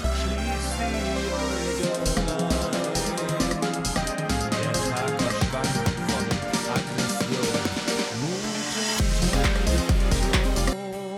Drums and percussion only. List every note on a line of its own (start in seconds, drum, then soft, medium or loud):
1.83 snare soft
1.83 closed hi-hat medium
1.83 tambourine soft
1.94 closed hi-hat medium
2.06 open hi-hat loud
2.06 tambourine medium
2.17 cross-stick medium
2.17 snare soft
2.17 closed hi-hat medium
2.17 tambourine soft
2.28 closed hi-hat medium
2.28 tambourine soft
2.39 closed hi-hat medium
2.50 snare soft
2.50 open hi-hat medium
2.50 tambourine medium
2.62 closed hi-hat soft
2.62 tambourine soft
2.73 snare soft
2.73 closed hi-hat medium
2.73 tambourine soft
2.84 closed hi-hat soft
2.95 open hi-hat loud
2.95 tambourine medium
3.06 closed hi-hat medium
3.06 tambourine soft
3.18 closed hi-hat medium
3.18 tambourine soft
3.29 closed hi-hat medium
3.40 snare medium
3.40 open hi-hat medium
3.40 tambourine medium
3.51 cross-stick medium
3.51 closed hi-hat medium
3.51 tambourine soft
3.62 snare medium
3.62 closed hi-hat medium
3.62 tambourine soft
3.74 closed hi-hat medium
3.85 open hi-hat loud
3.85 tambourine medium
3.96 cross-stick medium
3.96 snare medium
3.96 closed hi-hat soft
3.96 tambourine soft
4.07 closed hi-hat medium
4.07 tambourine soft
4.18 closed hi-hat medium
4.29 snare medium
4.29 open hi-hat medium
4.29 tambourine medium
4.41 closed hi-hat soft
4.41 tambourine soft
4.52 snare medium
4.52 closed hi-hat medium
4.52 tambourine soft
4.63 closed hi-hat medium
4.74 open hi-hat loud
4.74 tambourine medium
4.85 closed hi-hat medium
4.85 tambourine soft
4.97 closed hi-hat medium
4.97 tambourine soft
5.08 closed hi-hat medium
5.19 snare medium
5.19 open hi-hat medium
5.19 tambourine medium
5.30 cross-stick medium
5.30 closed hi-hat medium
5.30 tambourine soft
5.41 kick loud
5.41 snare medium
5.41 closed hi-hat medium
5.41 tambourine soft
5.53 closed hi-hat medium
5.64 snare medium
5.64 open hi-hat loud
5.64 tambourine medium
5.75 closed hi-hat soft
5.75 tambourine soft
5.86 kick loud
5.86 snare medium
5.86 closed hi-hat medium
5.86 tambourine soft
5.97 closed hi-hat medium
6.09 snare medium
6.09 open hi-hat loud
6.09 tambourine medium
6.20 closed hi-hat soft
6.20 tambourine soft
6.31 kick loud
6.31 snare medium
6.31 closed hi-hat medium
6.31 tambourine soft
6.42 closed hi-hat medium
6.53 snare medium
6.53 open hi-hat loud
6.53 tambourine medium
6.65 closed hi-hat medium
6.65 tambourine soft
6.76 kick loud
6.76 snare medium
6.76 closed hi-hat medium
6.76 tambourine soft
6.87 closed hi-hat soft
6.98 snare medium
6.98 open hi-hat medium
6.98 tambourine medium
7.09 closed hi-hat medium
7.09 tambourine soft
7.21 kick loud
7.21 snare medium
7.21 closed hi-hat medium
7.21 tambourine soft
7.32 snare medium
7.32 closed hi-hat medium
7.43 snare medium
7.43 open hi-hat loud
7.43 tambourine medium
7.54 snare medium
7.54 closed hi-hat soft
7.54 tambourine soft
7.65 kick loud
7.65 snare medium
7.65 closed hi-hat medium
7.65 tambourine soft
7.77 snare medium
7.77 closed hi-hat medium
7.88 snare loud
7.88 open hi-hat loud
7.88 tambourine medium
7.99 snare medium
7.99 closed hi-hat soft
7.99 tambourine soft
9.00 kick loud
9.00 closed hi-hat medium
9.00 tambourine soft
9.00 crash loud
9.11 closed hi-hat medium
9.22 open hi-hat loud
9.22 tambourine medium
9.33 cross-stick medium
9.33 closed hi-hat medium
9.33 tambourine soft
9.44 kick loud
9.44 clap loud
9.44 closed hi-hat medium
9.44 tambourine soft
9.56 cross-stick medium
9.56 closed hi-hat medium
9.67 open hi-hat loud
9.67 tambourine medium
9.78 closed hi-hat soft
9.78 tambourine soft
9.89 kick loud
9.89 closed hi-hat medium
9.89 tambourine soft
10.00 closed hi-hat medium
10.11 kick medium
10.11 open hi-hat loud
10.11 tambourine medium
10.23 closed hi-hat medium
10.23 tambourine soft
10.34 kick loud
10.34 clap loud
10.34 closed hi-hat medium
10.34 tambourine soft
10.45 closed hi-hat medium
10.56 open hi-hat medium
10.56 tambourine medium
10.67 cross-stick medium
10.67 closed hi-hat medium
10.67 tambourine soft